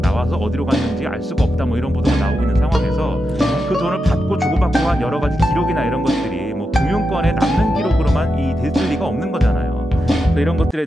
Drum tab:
HH |x---x---x---x---|x---x---x---x---|x---x---x---x---|x---x---x---x---|
SD |----o-------o---|----oo------o---|----o-------o---|----o-------o---|
BD |o-------o------o|o-------o--o-o-o|o-------o--o-o-o|o-------o--o-o-o|